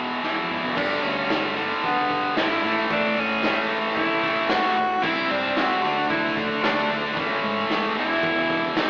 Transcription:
Already playing: fingered electric bass B1, distorted electric guitar E2 B2 E3, tenor saxophone G#3
0.22 fingered electric bass E1, distorted electric guitar E2 B2 E3, tenor saxophone E4, snare
0.37 high tom
0.46 fingered electric bass G#1, distorted electric guitar E2 B2, tonewheel organ C4 D4
0.51 distorted electric guitar E3, tonewheel organ E4 F4, mid tom
0.58 tonewheel organ G4 A4
0.64 tonewheel organ B4 C5, floor tom
0.69 tonewheel organ D5 E5
0.74 fingered electric bass G1, distorted electric guitar G2 D3, tonewheel organ D3 A3 G4 F5, tenor saxophone D4, kick, crash
0.78 distorted electric guitar G3, tonewheel organ B4
1.02 fingered electric bass D2, tenor saxophone C#4, open hi-hat
1.30 fingered electric bass G1, snare, open hi-hat
1.56 distorted electric guitar G2 D3 G3, open hi-hat
1.84 fingered electric bass G1, tenor saxophone B3, kick, open hi-hat
2.10 kick, open hi-hat
2.36 fingered electric bass G1, distorted electric guitar G2 D3 G3, tenor saxophone E4, snare, open hi-hat
2.50 snare
2.63 fingered electric bass A1, distorted electric guitar A2 E3 A3, tonewheel organ A3 C#4 C#5, open hi-hat
2.91 fingered electric bass A1, tenor saxophone D4, kick, open hi-hat
3.17 fingered electric bass E2, tenor saxophone C#4, open hi-hat
3.43 fingered electric bass A1, distorted electric guitar A2 E3, snare, open hi-hat
3.47 distorted electric guitar A3
3.69 open hi-hat
3.95 fingered electric bass A1, tenor saxophone E4, kick, open hi-hat
4.23 distorted electric guitar A2 E3 A3, kick, open hi-hat
4.49 fingered electric bass A1, tenor saxophone F#4, snare, open hi-hat
4.63 snare
4.77 fingered electric bass A1, open hi-hat
5.02 fingered electric bass C2, distorted electric guitar C3 G3 C4, tonewheel organ G3 C4 E4 C5, tenor saxophone E4, kick, crash
5.30 fingered electric bass G2, tenor saxophone D4, open hi-hat
5.56 fingered electric bass C2, tenor saxophone F#4, snare, open hi-hat
5.81 fingered electric bass D2, distorted electric guitar D3 A3 D4, tonewheel organ F#3 A3 D4 A4, open hi-hat
6.09 fingered electric bass D2, tenor saxophone E4, kick, open hi-hat
6.37 tenor saxophone D4, kick, open hi-hat
6.62 fingered electric bass D2, distorted electric guitar D3 A3 D4, tenor saxophone D4, snare, open hi-hat
6.78 snare
6.90 fingered electric bass D2, open hi-hat
7.14 fingered electric bass C#2, distorted electric guitar A2 E3 A3, tonewheel organ A3 C#4, kick, open hi-hat
7.18 tonewheel organ E3 A4, tenor saxophone C#4
7.43 fingered electric bass G#2, open hi-hat
7.69 fingered electric bass C#2, snare, open hi-hat
7.95 fingered electric bass E1, distorted electric guitar E2 B2 E3, tonewheel organ E3 G#3 B3 G#4, open hi-hat
8.00 tenor saxophone E4
8.23 fingered electric bass E1, kick, open hi-hat
8.50 kick, open hi-hat
8.76 fingered electric bass E1, distorted electric guitar E2 B2 E3, tenor saxophone E4, snare, open hi-hat

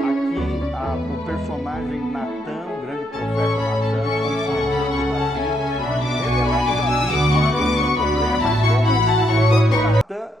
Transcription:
Already playing: cello section C#4, viola section E4 G#4, violin section C#5 G#5
0.37 double bass section D2, cello section B3, viola section F#4, violin section D5 B5
0.61 cello section C#4
0.82 double bass section E2, cello section B3, viola section E4 A4, violin section B4 C#5 E5
1.05 cello section A3
1.27 double bass section E2, cello section G#3, viola section E4 B4, violin section B4 E5
1.50 cello section B3
1.72 double bass section A1, cello section B3, violin section A4
2.20 cello section A3, viola section E4, violin section C#5 E5
2.44 viola section F#4
2.66 viola section G#4, violin section C#5 E5
2.90 viola section A4
3.12 double bass section A1, cello section A2, viola section C#4 A4, violin section C#5 A5
3.35 viola section C#4 A4, violin section C#6
3.57 double bass section A1, cello section A2, viola section C#4 A4, violin section B5
3.79 viola section C#4 A4, violin section A5
4.02 double bass section A1, cello section A2, viola section C#4 A4, violin section E5 C#6
4.25 viola section C#4 A4, violin section D6
4.46 double bass section C#2, cello section C#3, viola section C#4 A4, violin section F#5 C#6
4.70 viola section C#4 A4, violin section B5
4.91 double bass section C#2, cello section C#3, viola section C#4 A4, violin section C#6
5.13 viola section C#4 A4, violin section A5
5.35 double bass section C#2, cello section C#3, viola section C#4 A4, violin section E5 G#5
5.59 viola section C#4 A4
5.80 double bass section B1, cello section B2, viola section D4 F#4, violin section B5
6.02 viola section D4 F#4, violin section D6
6.23 double bass section B1, cello section B2, viola section D4 F#4, violin section G#5 C#6
6.45 viola section D4 F#4, violin section B5
6.67 double bass section B1, cello section B2, viola section D4 F#4, violin section D6
6.89 viola section D4 F#4, violin section E6
7.10 double bass section D2, cello section D3, viola section B3 F#4, violin section F#5 D6
7.31 viola section B3 F#4, violin section C#6
7.52 double bass section D2, cello section D3, viola section B3 F#4, violin section B4 D6
7.75 viola section B3 F#4, violin section C#6
7.97 double bass section D2, cello section D3, viola section B3 F#4, violin section D5 B5
8.19 viola section B3 F#4
8.39 double bass section A1, cello section A2, viola section E4 F#4, violin section E5 A5
8.62 viola section E4 F#4, violin section C#6
8.83 double bass section A1, cello section A2, viola section E4 F#4, violin section F#5 B5
9.05 viola section E4 F#4, violin section A5
9.28 double bass section A1, cello section A2, viola section E4 F#4, violin section C#5 C#6
9.50 viola section E4 F#4, violin section D#6
9.71 double bass section A1, cello section A2, viola section D#4 B4, violin section C#6
9.94 viola section D#4 B4, violin section B5

